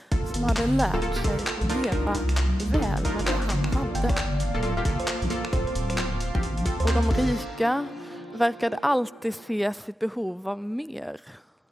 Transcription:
0.12 G1 A#3 F4 A4, kick, closed hi-hat
0.34 G1, closed hi-hat
0.49 finger snap, kick, closed hi-hat
0.57 clap
0.69 A#3
0.79 closed hi-hat
0.84 G5
0.94 D1 A#3 F4 A4
1.02 A#3 F4 A4, closed hi-hat
1.16 A#3 F4 G4
1.24 G1 A#3 F4 A4, kick, closed hi-hat
1.39 closed hi-hat
1.47 clap
1.61 A#1, closed hi-hat
1.69 D#3 D4 D#4 F4 A#4, closed hi-hat
1.84 finger snap
1.90 C2 D4 D#4 F4 A#4 D5 F5, kick, closed hi-hat
2.15 C2, closed hi-hat
2.29 finger snap, closed hi-hat
2.37 clap
2.60 closed hi-hat
2.74 G1 D4 D#4 F4 A4, kick
2.82 closed hi-hat
2.97 closed hi-hat
3.05 D4 D#4 F4 A#4, kick, closed hi-hat
3.19 G1, closed hi-hat
3.27 D4 D#4 F4 C5, clap
3.42 closed hi-hat
3.50 clap, closed hi-hat
3.64 finger snap
3.72 G1 A#3 F4 A4 F5 A5 D6, kick, closed hi-hat
3.95 G1 G5, closed hi-hat
4.09 D5, finger snap, kick, closed hi-hat
4.17 clap
4.40 closed hi-hat
4.54 D1 A#3 F4 A4 G5
4.63 A#3 F4 A4 F5, closed hi-hat
4.77 A#3 F4 G4 F5
4.85 G1 A#3 F4 A4, kick, closed hi-hat
5.00 C5, closed hi-hat
5.08 C5, clap
5.22 A#1, closed hi-hat
5.30 A#3 F4 A4, closed hi-hat
5.45 finger snap
5.53 D1 C4 D4 F4 A4 C5 F5 C6, kick, closed hi-hat
5.64 C5, closed hi-hat
5.75 D1, closed hi-hat
5.90 C5, finger snap, closed hi-hat
5.98 C5, clap
6.20 closed hi-hat
6.35 A1 C4 F4 G4, kick
6.43 closed hi-hat
6.57 closed hi-hat
6.66 C4 F4 A4, kick, closed hi-hat
6.80 D2 C5, closed hi-hat
6.88 C4 F4 C5, clap
7.03 closed hi-hat
7.11 G1 A#3 F4 A4 F5 A5 A#5 D6, kick, crash
7.19 A#4
7.49 G5

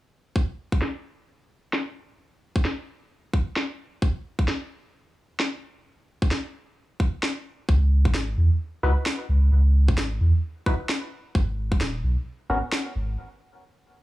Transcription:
0.36 kick
0.72 kick
0.82 snare
1.73 snare
2.56 kick
2.65 snare
3.33 kick
3.56 snare
4.02 kick
4.39 kick
4.48 snare
5.40 snare
6.22 kick
6.31 snare
7.00 kick
7.23 snare
7.69 C#2, kick
8.05 G#1, kick
8.14 snare
8.37 E2
8.83 C#2 D#4 E4 F#4 B4
9.06 snare
9.29 C#2
9.52 C#2
9.88 G#1, kick
9.98 snare
10.21 E2
10.66 D#4 E4 F#4 B4, kick
10.89 snare
11.35 G#1, kick
11.72 D#1, kick
11.81 snare
12.04 B1
12.49 G#1 B3 C#4 F#4 A#4
12.72 snare
12.95 G#1

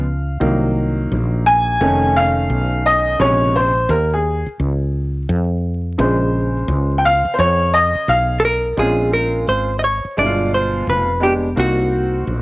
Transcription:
Already playing: C#2 F5
0.40 C2 D#3 F#3 A#3
1.11 A#1
1.46 G#5
1.81 F1 D#3 A3 C#4
2.16 F5
2.50 B1
2.86 D#5
3.19 A#1 C3 C#3 G#3 C#5
3.56 C5
3.89 D#2 A#4
4.13 G#4
4.46 muted fretless electric bass stroke
4.59 C#2
5.29 F2
5.98 A#1 C#3 G#3 C5
6.68 C#2
6.98 G5
7.05 F5
7.25 muted fretless electric bass stroke
7.34 C5
7.39 F2 C#5
7.74 D#5
7.95 muted fretless electric bass stroke
8.08 B1 F5
8.40 A4
8.45 A#4
8.77 A#1 G#3 C4 C#4 F4 G#4
9.13 A#4
9.48 G#1 C5
9.79 D#5
9.84 C#5
10.04 muted fretless electric bass stroke
10.17 G1 B2 G#3 D4 E4 D5
10.25 F4
10.54 C5
10.87 F1 B4
11.20 G#3 B3 D4 G4
11.56 C2 A#3 C4 D#4 F#4
12.27 A#1

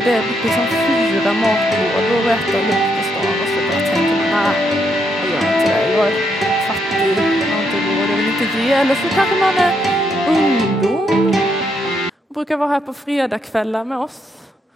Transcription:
Already playing: C3 G3 E4 G4
0.00 C4
0.21 G3 C4 E4 G4
0.46 C3 G3 C4 E4 G4
0.71 G3 C4 E4 G4
0.95 C3 G3 C4 E4 G4
1.19 G3 C4 E4 G4
1.44 E4 G4
1.49 C4
1.70 G2 D3 G3 B3 D4 G4 A4
1.96 G3 B3 D4 G4
2.21 G3 B3 D4 G4
2.47 G2 D3 G3 B3 D4 G4
2.71 G3 B3 D4 G4
2.95 G2 D3 G3 B3 D4 G4
3.21 G3 B3 D4 G4
3.45 G3 B3 D4 G4
3.69 G2 D3 G3 B3 D4 G4
3.93 G3 B3 D4 E4 G4
4.17 G3 B3 D4 G4
4.43 G2 D3 G3 B3 D4 G4
4.67 G3 B3 D4 G4
4.94 G2 D3 G3 B3 D4 G4
5.18 G3 B3 D4 G4
5.41 G3 B3 D4 E4 G4
5.66 C3 E3 G3 C4 G4 A4
5.91 G3 C4 G4
6.16 E3 G3 C4 G4
6.41 C3 E3 G3 C4 G4
6.67 E3 G3 C4 G4
6.91 C3 E3 G3 C4 G4
7.17 E3 G3 C4 E4 G4
7.41 G3 C4 D4 G4
7.66 A#2 D3 A#3 D4 F4
7.91 A#3 D4 F4
8.15 D3 A#3 D4 F4
8.39 A#2 D3 A#3 D4 F4
8.65 D3 A#3 D4 F4
8.89 A#2 D3 A#3 D4 F4
9.11 D3 A#3 D4 A4
9.16 F4
9.38 A#3 D4 F4
9.59 C3 G4
9.63 G3 C4
9.84 F3 C4 F4 G4
10.11 F4
10.35 C3 G3 C4 G4
10.59 C3 G3 A4
10.83 G4
11.08 C3 G3 E4
11.33 D3 A3 D4 G4
11.60 C3 G3 C4
11.85 F3 C4 F4

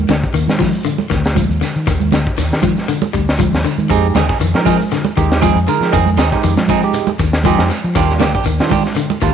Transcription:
0.08 D2 D3, snare, closed hi-hat, high conga, shekere
0.23 kick, closed hi-hat, shekere
0.34 D#2 D#3, closed hi-hat, shekere
0.48 D#3, snare, closed hi-hat, high conga, shekere
0.59 F3, kick, snare, open hi-hat, high conga, shekere
0.74 shekere
0.85 D3, closed hi-hat, shekere
0.98 closed hi-hat, high conga, shekere
1.10 D2 D#3, kick, snare, closed hi-hat, shekere
1.25 snare, closed hi-hat, shekere
1.35 F3, kick, closed hi-hat, high conga, shekere
1.49 D#2, closed hi-hat, shekere
1.61 D3, snare, closed hi-hat, shekere
1.76 D#3, closed hi-hat, shekere
1.87 D#2 D#3, kick, snare, closed hi-hat, shekere
2.00 closed hi-hat, high conga, shekere
2.12 D2 D3, snare, closed hi-hat, high conga, shekere
2.25 kick, shekere
2.37 D#2 D#3, snare, closed hi-hat, shekere
2.51 D#3, snare, closed hi-hat, shekere
2.62 F3, kick, closed hi-hat, high conga, shekere
2.76 snare, closed hi-hat, shekere
2.88 D3, closed hi-hat, shekere
3.02 closed hi-hat, high conga, shekere
3.13 D2 G3, kick, closed hi-hat, shekere
3.28 snare, shekere
3.39 F3, kick, closed hi-hat, high conga, shekere
3.53 D#2, snare, closed hi-hat, shekere
3.65 D3, closed hi-hat, shekere
3.78 D#3, closed hi-hat, high conga, shekere
3.90 F2 G#3 C4 D#4 G4 G#4, muted clean electric guitar stroke, kick, closed hi-hat, shekere
4.03 closed hi-hat, shekere
4.15 D#2 D3 C4 D#4 G#4, snare, closed hi-hat, high conga, shekere
4.29 D#4 G#4, kick, snare, closed hi-hat, shekere
4.40 F2 D#3, muted clean electric guitar stroke, closed hi-hat, shekere
4.54 F3 G#3 D#4 A#4, muted clean electric guitar stroke, snare, closed hi-hat, shekere
4.65 F3 C4 D#4 G#4, kick, snare, open hi-hat, high conga, shekere
4.79 muted clean electric guitar stroke, shekere
4.92 D3, snare, closed hi-hat, shekere
5.05 muted clean electric guitar stroke, closed hi-hat, high conga, shekere
5.16 D#2 D#3 G#3 D#4 G4, muted clean electric guitar stroke, kick, closed hi-hat, shekere
5.30 muted clean electric guitar stroke, snare, closed hi-hat, shekere
5.41 F3 C4 D#4 G#4, kick, closed hi-hat, high conga, shekere
5.55 F2, closed hi-hat, shekere
5.67 D3 G#3 D#4 A#4, muted clean electric guitar stroke, closed hi-hat, shekere
5.80 F3, muted clean electric guitar stroke, snare, closed hi-hat, shekere
5.92 F2 D#3 C4 D#4 G#4, kick, closed hi-hat, shekere
6.06 closed hi-hat, high conga, shekere
6.17 D#2 C4 D#4 G#4, muted clean electric guitar stroke, snare, closed hi-hat, high conga, shekere
6.31 G#3 D#4 G4, muted clean electric guitar stroke, kick, snare, shekere
6.43 F2 D#3, muted clean electric guitar stroke, closed hi-hat, shekere
6.57 F3, muted clean electric guitar stroke, snare, closed hi-hat, high conga, shekere
6.68 F3 C4 D#4 G#4, kick, closed hi-hat, high conga, shekere
6.82 G#3 D#4 G4, muted clean electric guitar stroke, closed hi-hat, shekere
6.93 muted clean electric guitar stroke, closed hi-hat, shekere
7.07 muted clean electric guitar stroke, closed hi-hat, high conga, shekere
7.19 D#2 D#3, muted clean electric guitar stroke, kick, closed hi-hat, shekere
7.33 muted clean electric guitar stroke, snare
7.44 F3 G#3 C4 D#4 G4 G#4, kick, closed hi-hat, high conga, shekere
7.58 F2, snare, closed hi-hat, shekere
7.70 muted clean electric guitar stroke, snare, closed hi-hat, shekere
7.84 F3, muted clean electric guitar stroke, closed hi-hat, shekere
7.95 D#2 D#3 G3 A#3 D4 F4 G4, kick, snare, closed hi-hat, shekere
8.09 snare, closed hi-hat, shekere
8.20 D2 D#3 A#3 D4 G4, snare, closed hi-hat, high conga, shekere
8.33 D4 G4, kick, closed hi-hat, shekere
8.44 D#2 D#3, closed hi-hat, shekere
8.58 D#3 G3 D4 F4, muted clean electric guitar stroke, snare, closed hi-hat, shekere
8.70 D4 G4, muted clean electric guitar stroke, kick, open hi-hat, high conga, shekere
8.84 muted clean electric guitar stroke, snare, shekere
8.95 D3, closed hi-hat, shekere
9.09 muted clean electric guitar stroke, closed hi-hat, high conga, shekere
9.21 D2 D#3 G3 D4 F4, muted clean electric guitar stroke, kick, closed hi-hat, shekere

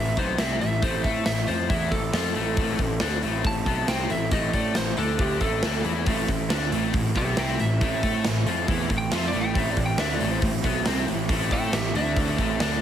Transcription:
Already playing: A1 A2 E3 A3 C4 E5
0.00 E4
0.17 B1 B2 A3 B3 C4 E4 C5, kick, open hi-hat
0.38 C2 C3 E3 A3 C4 E5, snare, open hi-hat
0.42 E4
0.60 A1 A2 C4 E4 E5, open hi-hat
0.65 A3
0.82 A1 A2 E3 A3 C4 E4 C5, kick, open hi-hat
1.03 A2 A3 E4 A4 E5, kick, open hi-hat
1.07 A3 C4
1.25 A1 A2 E3 A3 C4 E5, snare, open hi-hat
1.30 E4
1.47 F2 F3 C4 E4 F4 C5, open hi-hat
1.52 A3
1.69 E2 A2 E3 A3 E4 E5, kick, open hi-hat
1.73 C4 E4
1.91 A1 A2 C4 E4 A4, kick, open hi-hat
1.95 A3
2.13 F2 E3 F3 A3 C4 E4 F4, snare, open hi-hat
2.35 A1 A2 A3 C4 E4, open hi-hat
2.57 A1 A2 E3 A3 C4 E4, kick, open hi-hat
2.78 A1 A2 A3 C4 E4, kick, open hi-hat
3.00 D2 A2 D3 E3 A3 C4 D4, snare, open hi-hat
3.04 E4
3.22 A1 A2 A3 C4 E4, open hi-hat
3.44 A1 A2 E3 A3 C4 E4 A5, kick, open hi-hat
3.66 B1 B2 A3 B3 C4 E4, kick, open hi-hat
3.87 C2 C3 E3 A3 C4 E4 G5, snare, open hi-hat
4.09 A1 A2 A3 C4 E4 E5, open hi-hat
4.31 A1 A2 E3 A3 C4 E4 D#5, kick, open hi-hat
4.53 A2 A3 C4 E4 A4 D5, kick, open hi-hat
4.75 A1 A2 E3 A3 C4 E4 C5, snare, open hi-hat
4.96 D2 D3 A3 C4 D4 E4 A4, open hi-hat
5.18 A2 E3 A3 C4 E4 G4, kick, open hi-hat
5.40 A1 A2 A3 C4 E4 A4, kick, open hi-hat
5.62 D2 D3 E3 A3 C4 D4 E4, snare, open hi-hat
5.84 E2 E3 A3 C4 E4, open hi-hat
6.06 A1 A2 E3 A3 C4 E4, kick, open hi-hat
6.28 A1 A2 A3 C4 E4, kick, open hi-hat
6.49 D2 A2 D3 E3 A3 C4 D4 E4, snare, open hi-hat
6.71 A1 A2 A3 C4 E4, open hi-hat
6.93 A1 A2 E3 A3 C4 E4, kick, open hi-hat
7.15 B1 B2 A3 B3 C4 E4 G4 E5, kick, open hi-hat
7.36 C2 C3 E3 A3 C4 E4 E5 G5, snare, open hi-hat
7.59 A1 A2 A3 C4 E4 E5, open hi-hat
7.80 A1 A2 E3 A3 C4 E4, kick, open hi-hat
8.03 A2 A3 C4 E4 A4, kick, open hi-hat
8.23 A1 A2 E3 A3 C4 E4, snare, open hi-hat
8.46 F2 F3 A3 C4 E4 F4, open hi-hat
8.67 E2 A2 E3 A3 C4 E4, kick, open hi-hat
8.89 A1 A2 A3 C4 E4, kick, open hi-hat
8.98 G5
9.11 F2 E3 F3 A3 C4 E4 F4 E5, snare, open hi-hat
9.28 D5
9.33 A1 A2 A3 C4 E4, open hi-hat
9.41 G5
9.54 A1 A2 E3 A3 C4 E4 E5, kick, open hi-hat
9.70 D5
9.77 A1 A2 A3 C4 E4, kick, open hi-hat
9.86 G5
9.98 D2 A2 D3 E3 A3 C4 D4 E4 E5, snare, open hi-hat
10.15 D5
10.20 A1 A2 A3 C4 E4, open hi-hat
10.30 C5
10.42 A1 A2 E3 A3 C4 E4, kick, open hi-hat
10.64 B1 B2 A3 B3 C4 E4, kick, open hi-hat
10.85 C2 C3 E3 A3 C4 E4, snare, open hi-hat
11.07 A1 A2 A3 C4 E4, open hi-hat
11.29 A1 A2 E3 A3 C4 E4, kick, open hi-hat
11.50 A2 A3 C4 E4 A4 E5 G5, kick, open hi-hat
11.73 A1 A2 E3 A3 C4 E4 G4 E5, snare, open hi-hat
11.94 D2 D3 A3 C4 D4 E4 E5, open hi-hat
12.15 A2 E3 A3 C4 E4, kick, open hi-hat
12.38 A1 A2 A3 C4 E4, kick, open hi-hat
12.60 D2 D3 E3 A3 C4 D4 E4, snare, open hi-hat

